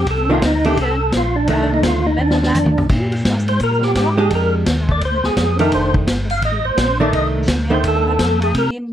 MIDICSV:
0, 0, Header, 1, 5, 480
1, 0, Start_track
1, 0, Tempo, 353149
1, 94, Time_signature, 4, 2, 24, 8
1, 11835, End_track
2, 0, Start_track
2, 0, Title_t, "Tonewheel organ"
2, 0, Program_c, 0, 16
2, 144, Note_on_c, 0, 69, 97
2, 417, Note_off_c, 0, 69, 0
2, 418, Note_on_c, 0, 65, 86
2, 579, Note_off_c, 0, 65, 0
2, 618, Note_on_c, 0, 63, 75
2, 894, Note_off_c, 0, 63, 0
2, 916, Note_on_c, 0, 67, 89
2, 1068, Note_off_c, 0, 67, 0
2, 1105, Note_on_c, 0, 69, 90
2, 1529, Note_off_c, 0, 69, 0
2, 1585, Note_on_c, 0, 65, 77
2, 1846, Note_on_c, 0, 62, 85
2, 1858, Note_off_c, 0, 65, 0
2, 2013, Note_off_c, 0, 62, 0
2, 2044, Note_on_c, 0, 63, 80
2, 2186, Note_off_c, 0, 63, 0
2, 2213, Note_on_c, 0, 62, 75
2, 2351, Note_off_c, 0, 62, 0
2, 2363, Note_on_c, 0, 63, 72
2, 2506, Note_off_c, 0, 63, 0
2, 2522, Note_on_c, 0, 65, 94
2, 2807, Note_off_c, 0, 65, 0
2, 2807, Note_on_c, 0, 63, 83
2, 2974, Note_off_c, 0, 63, 0
2, 3009, Note_on_c, 0, 62, 71
2, 3900, Note_off_c, 0, 62, 0
2, 4740, Note_on_c, 0, 72, 88
2, 4901, Note_off_c, 0, 72, 0
2, 4940, Note_on_c, 0, 70, 81
2, 5217, Note_off_c, 0, 70, 0
2, 5219, Note_on_c, 0, 67, 78
2, 5659, Note_off_c, 0, 67, 0
2, 5716, Note_on_c, 0, 68, 83
2, 5870, Note_off_c, 0, 68, 0
2, 5916, Note_on_c, 0, 70, 78
2, 6185, Note_off_c, 0, 70, 0
2, 6680, Note_on_c, 0, 74, 91
2, 6832, Note_off_c, 0, 74, 0
2, 6866, Note_on_c, 0, 72, 74
2, 7140, Note_off_c, 0, 72, 0
2, 7141, Note_on_c, 0, 68, 91
2, 7580, Note_off_c, 0, 68, 0
2, 7620, Note_on_c, 0, 70, 81
2, 7781, Note_off_c, 0, 70, 0
2, 7806, Note_on_c, 0, 72, 81
2, 8090, Note_off_c, 0, 72, 0
2, 8573, Note_on_c, 0, 77, 106
2, 8737, Note_off_c, 0, 77, 0
2, 8766, Note_on_c, 0, 75, 79
2, 9037, Note_on_c, 0, 72, 89
2, 9049, Note_off_c, 0, 75, 0
2, 9486, Note_off_c, 0, 72, 0
2, 9514, Note_on_c, 0, 74, 89
2, 9687, Note_off_c, 0, 74, 0
2, 9706, Note_on_c, 0, 75, 96
2, 9887, Note_off_c, 0, 75, 0
2, 10504, Note_on_c, 0, 72, 79
2, 10662, Note_off_c, 0, 72, 0
2, 10707, Note_on_c, 0, 69, 82
2, 11413, Note_off_c, 0, 69, 0
2, 11463, Note_on_c, 0, 68, 87
2, 11621, Note_off_c, 0, 68, 0
2, 11660, Note_on_c, 0, 70, 80
2, 11835, Note_off_c, 0, 70, 0
2, 11835, End_track
3, 0, Start_track
3, 0, Title_t, "Hollow-body jazz guitar"
3, 0, Program_c, 1, 26
3, 401, Note_on_c, 1, 51, 72
3, 407, Note_on_c, 1, 57, 65
3, 417, Note_on_c, 1, 62, 78
3, 558, Note_off_c, 1, 51, 0
3, 560, Note_off_c, 1, 57, 0
3, 566, Note_off_c, 1, 62, 0
3, 887, Note_on_c, 1, 51, 63
3, 893, Note_on_c, 1, 57, 73
3, 897, Note_on_c, 1, 62, 84
3, 1041, Note_off_c, 1, 51, 0
3, 1044, Note_off_c, 1, 57, 0
3, 1046, Note_off_c, 1, 62, 0
3, 2015, Note_on_c, 1, 51, 50
3, 2025, Note_on_c, 1, 57, 57
3, 2037, Note_on_c, 1, 62, 58
3, 2742, Note_off_c, 1, 51, 0
3, 2747, Note_off_c, 1, 57, 0
3, 2752, Note_off_c, 1, 62, 0
3, 5675, Note_on_c, 1, 56, 69
3, 5681, Note_on_c, 1, 62, 76
3, 5687, Note_on_c, 1, 67, 85
3, 6299, Note_off_c, 1, 56, 0
3, 6302, Note_off_c, 1, 62, 0
3, 6305, Note_off_c, 1, 67, 0
3, 7605, Note_on_c, 1, 51, 74
3, 7611, Note_on_c, 1, 57, 72
3, 7624, Note_on_c, 1, 62, 80
3, 8224, Note_off_c, 1, 51, 0
3, 8227, Note_off_c, 1, 57, 0
3, 8233, Note_off_c, 1, 62, 0
3, 9515, Note_on_c, 1, 51, 74
3, 9525, Note_on_c, 1, 57, 87
3, 9530, Note_on_c, 1, 62, 80
3, 10137, Note_off_c, 1, 51, 0
3, 10142, Note_off_c, 1, 57, 0
3, 10145, Note_off_c, 1, 62, 0
3, 10469, Note_on_c, 1, 51, 65
3, 10472, Note_on_c, 1, 57, 69
3, 10481, Note_on_c, 1, 62, 74
3, 11094, Note_off_c, 1, 51, 0
3, 11095, Note_off_c, 1, 57, 0
3, 11100, Note_off_c, 1, 62, 0
3, 11835, End_track
4, 0, Start_track
4, 0, Title_t, "Tonewheel organ"
4, 0, Program_c, 2, 16
4, 89, Note_on_c, 2, 36, 86
4, 558, Note_off_c, 2, 36, 0
4, 564, Note_on_c, 2, 38, 93
4, 1035, Note_off_c, 2, 38, 0
4, 1047, Note_on_c, 2, 36, 86
4, 1517, Note_off_c, 2, 36, 0
4, 1523, Note_on_c, 2, 34, 86
4, 1995, Note_off_c, 2, 34, 0
4, 2010, Note_on_c, 2, 36, 83
4, 2479, Note_off_c, 2, 36, 0
4, 2491, Note_on_c, 2, 38, 91
4, 2959, Note_on_c, 2, 39, 87
4, 2960, Note_off_c, 2, 38, 0
4, 3434, Note_off_c, 2, 39, 0
4, 3445, Note_on_c, 2, 41, 90
4, 3606, Note_on_c, 2, 39, 53
4, 3607, Note_off_c, 2, 41, 0
4, 3772, Note_off_c, 2, 39, 0
4, 3772, Note_on_c, 2, 36, 64
4, 3924, Note_off_c, 2, 36, 0
4, 3932, Note_on_c, 2, 46, 83
4, 4401, Note_off_c, 2, 46, 0
4, 4415, Note_on_c, 2, 44, 87
4, 4883, Note_off_c, 2, 44, 0
4, 4895, Note_on_c, 2, 46, 92
4, 5363, Note_off_c, 2, 46, 0
4, 5374, Note_on_c, 2, 44, 82
4, 5842, Note_off_c, 2, 44, 0
4, 5853, Note_on_c, 2, 41, 85
4, 6321, Note_off_c, 2, 41, 0
4, 6332, Note_on_c, 2, 39, 90
4, 6801, Note_off_c, 2, 39, 0
4, 6811, Note_on_c, 2, 38, 86
4, 7099, Note_off_c, 2, 38, 0
4, 7120, Note_on_c, 2, 38, 41
4, 7209, Note_off_c, 2, 38, 0
4, 7292, Note_on_c, 2, 41, 90
4, 7761, Note_off_c, 2, 41, 0
4, 7773, Note_on_c, 2, 29, 85
4, 8241, Note_off_c, 2, 29, 0
4, 8251, Note_on_c, 2, 31, 91
4, 8720, Note_off_c, 2, 31, 0
4, 8731, Note_on_c, 2, 33, 90
4, 9019, Note_off_c, 2, 33, 0
4, 9035, Note_on_c, 2, 33, 38
4, 9124, Note_off_c, 2, 33, 0
4, 9208, Note_on_c, 2, 34, 90
4, 9677, Note_off_c, 2, 34, 0
4, 9684, Note_on_c, 2, 36, 86
4, 10155, Note_off_c, 2, 36, 0
4, 10169, Note_on_c, 2, 38, 95
4, 10638, Note_off_c, 2, 38, 0
4, 10651, Note_on_c, 2, 39, 86
4, 11118, Note_off_c, 2, 39, 0
4, 11129, Note_on_c, 2, 41, 90
4, 11597, Note_off_c, 2, 41, 0
4, 11614, Note_on_c, 2, 48, 80
4, 11835, Note_off_c, 2, 48, 0
4, 11835, End_track
5, 0, Start_track
5, 0, Title_t, "Drums"
5, 87, Note_on_c, 9, 36, 19
5, 89, Note_on_c, 9, 51, 59
5, 223, Note_off_c, 9, 36, 0
5, 225, Note_off_c, 9, 51, 0
5, 567, Note_on_c, 9, 36, 26
5, 571, Note_on_c, 9, 38, 70
5, 572, Note_on_c, 9, 44, 57
5, 572, Note_on_c, 9, 51, 73
5, 703, Note_off_c, 9, 36, 0
5, 707, Note_off_c, 9, 38, 0
5, 708, Note_off_c, 9, 44, 0
5, 708, Note_off_c, 9, 51, 0
5, 877, Note_on_c, 9, 51, 45
5, 1012, Note_off_c, 9, 51, 0
5, 1047, Note_on_c, 9, 36, 18
5, 1050, Note_on_c, 9, 51, 54
5, 1183, Note_off_c, 9, 36, 0
5, 1186, Note_off_c, 9, 51, 0
5, 1525, Note_on_c, 9, 38, 63
5, 1527, Note_on_c, 9, 44, 52
5, 1527, Note_on_c, 9, 51, 61
5, 1528, Note_on_c, 9, 36, 18
5, 1661, Note_off_c, 9, 38, 0
5, 1663, Note_off_c, 9, 44, 0
5, 1663, Note_off_c, 9, 51, 0
5, 1664, Note_off_c, 9, 36, 0
5, 2005, Note_on_c, 9, 51, 57
5, 2007, Note_on_c, 9, 36, 22
5, 2141, Note_off_c, 9, 51, 0
5, 2143, Note_off_c, 9, 36, 0
5, 2488, Note_on_c, 9, 38, 73
5, 2489, Note_on_c, 9, 44, 61
5, 2489, Note_on_c, 9, 51, 67
5, 2490, Note_on_c, 9, 36, 25
5, 2624, Note_off_c, 9, 38, 0
5, 2625, Note_off_c, 9, 44, 0
5, 2625, Note_off_c, 9, 51, 0
5, 2626, Note_off_c, 9, 36, 0
5, 3133, Note_on_c, 9, 38, 53
5, 3269, Note_off_c, 9, 38, 0
5, 3304, Note_on_c, 9, 38, 67
5, 3440, Note_off_c, 9, 38, 0
5, 3457, Note_on_c, 9, 47, 57
5, 3458, Note_on_c, 9, 44, 57
5, 3593, Note_off_c, 9, 47, 0
5, 3594, Note_off_c, 9, 44, 0
5, 3614, Note_on_c, 9, 47, 66
5, 3750, Note_off_c, 9, 47, 0
5, 3776, Note_on_c, 9, 43, 89
5, 3912, Note_off_c, 9, 43, 0
5, 3932, Note_on_c, 9, 49, 69
5, 3937, Note_on_c, 9, 36, 69
5, 4068, Note_off_c, 9, 49, 0
5, 4073, Note_off_c, 9, 36, 0
5, 4240, Note_on_c, 9, 51, 46
5, 4376, Note_off_c, 9, 51, 0
5, 4417, Note_on_c, 9, 36, 19
5, 4417, Note_on_c, 9, 38, 74
5, 4418, Note_on_c, 9, 44, 59
5, 4418, Note_on_c, 9, 51, 70
5, 4553, Note_off_c, 9, 36, 0
5, 4553, Note_off_c, 9, 38, 0
5, 4554, Note_off_c, 9, 44, 0
5, 4554, Note_off_c, 9, 51, 0
5, 4728, Note_on_c, 9, 51, 46
5, 4863, Note_off_c, 9, 51, 0
5, 4889, Note_on_c, 9, 51, 51
5, 4894, Note_on_c, 9, 36, 20
5, 5025, Note_off_c, 9, 51, 0
5, 5030, Note_off_c, 9, 36, 0
5, 5190, Note_on_c, 9, 38, 36
5, 5326, Note_off_c, 9, 38, 0
5, 5373, Note_on_c, 9, 38, 59
5, 5374, Note_on_c, 9, 44, 52
5, 5374, Note_on_c, 9, 51, 65
5, 5376, Note_on_c, 9, 36, 20
5, 5508, Note_off_c, 9, 38, 0
5, 5510, Note_off_c, 9, 44, 0
5, 5510, Note_off_c, 9, 51, 0
5, 5512, Note_off_c, 9, 36, 0
5, 5851, Note_on_c, 9, 51, 59
5, 5855, Note_on_c, 9, 36, 20
5, 5986, Note_off_c, 9, 51, 0
5, 5991, Note_off_c, 9, 36, 0
5, 6335, Note_on_c, 9, 36, 20
5, 6336, Note_on_c, 9, 38, 72
5, 6337, Note_on_c, 9, 44, 50
5, 6337, Note_on_c, 9, 51, 73
5, 6471, Note_off_c, 9, 36, 0
5, 6472, Note_off_c, 9, 38, 0
5, 6473, Note_off_c, 9, 44, 0
5, 6473, Note_off_c, 9, 51, 0
5, 6643, Note_on_c, 9, 36, 46
5, 6779, Note_off_c, 9, 36, 0
5, 6814, Note_on_c, 9, 36, 17
5, 6814, Note_on_c, 9, 51, 56
5, 6950, Note_off_c, 9, 36, 0
5, 6950, Note_off_c, 9, 51, 0
5, 7116, Note_on_c, 9, 38, 53
5, 7252, Note_off_c, 9, 38, 0
5, 7293, Note_on_c, 9, 36, 23
5, 7294, Note_on_c, 9, 38, 68
5, 7295, Note_on_c, 9, 44, 61
5, 7295, Note_on_c, 9, 51, 62
5, 7429, Note_off_c, 9, 36, 0
5, 7430, Note_off_c, 9, 38, 0
5, 7431, Note_off_c, 9, 44, 0
5, 7431, Note_off_c, 9, 51, 0
5, 7598, Note_on_c, 9, 51, 52
5, 7734, Note_off_c, 9, 51, 0
5, 7771, Note_on_c, 9, 51, 59
5, 7774, Note_on_c, 9, 36, 19
5, 7907, Note_off_c, 9, 51, 0
5, 7910, Note_off_c, 9, 36, 0
5, 8078, Note_on_c, 9, 36, 61
5, 8214, Note_off_c, 9, 36, 0
5, 8252, Note_on_c, 9, 36, 24
5, 8255, Note_on_c, 9, 38, 71
5, 8256, Note_on_c, 9, 44, 65
5, 8256, Note_on_c, 9, 51, 71
5, 8388, Note_off_c, 9, 36, 0
5, 8391, Note_off_c, 9, 38, 0
5, 8392, Note_off_c, 9, 44, 0
5, 8392, Note_off_c, 9, 51, 0
5, 8559, Note_on_c, 9, 51, 46
5, 8695, Note_off_c, 9, 51, 0
5, 8728, Note_on_c, 9, 51, 55
5, 8730, Note_on_c, 9, 36, 22
5, 8864, Note_off_c, 9, 51, 0
5, 8866, Note_off_c, 9, 36, 0
5, 9207, Note_on_c, 9, 38, 71
5, 9208, Note_on_c, 9, 36, 23
5, 9209, Note_on_c, 9, 44, 52
5, 9209, Note_on_c, 9, 51, 72
5, 9343, Note_off_c, 9, 38, 0
5, 9344, Note_off_c, 9, 36, 0
5, 9345, Note_off_c, 9, 44, 0
5, 9345, Note_off_c, 9, 51, 0
5, 9689, Note_on_c, 9, 36, 25
5, 9692, Note_on_c, 9, 51, 61
5, 9825, Note_off_c, 9, 36, 0
5, 9828, Note_off_c, 9, 51, 0
5, 10162, Note_on_c, 9, 38, 74
5, 10163, Note_on_c, 9, 44, 59
5, 10163, Note_on_c, 9, 51, 75
5, 10169, Note_on_c, 9, 36, 23
5, 10298, Note_off_c, 9, 38, 0
5, 10299, Note_off_c, 9, 44, 0
5, 10299, Note_off_c, 9, 51, 0
5, 10305, Note_off_c, 9, 36, 0
5, 10651, Note_on_c, 9, 51, 62
5, 10652, Note_on_c, 9, 36, 23
5, 10787, Note_off_c, 9, 51, 0
5, 10788, Note_off_c, 9, 36, 0
5, 11131, Note_on_c, 9, 38, 60
5, 11132, Note_on_c, 9, 36, 25
5, 11132, Note_on_c, 9, 44, 51
5, 11132, Note_on_c, 9, 51, 67
5, 11267, Note_off_c, 9, 38, 0
5, 11268, Note_off_c, 9, 36, 0
5, 11268, Note_off_c, 9, 44, 0
5, 11268, Note_off_c, 9, 51, 0
5, 11441, Note_on_c, 9, 51, 48
5, 11577, Note_off_c, 9, 51, 0
5, 11614, Note_on_c, 9, 36, 17
5, 11615, Note_on_c, 9, 51, 66
5, 11750, Note_off_c, 9, 36, 0
5, 11751, Note_off_c, 9, 51, 0
5, 11835, End_track
0, 0, End_of_file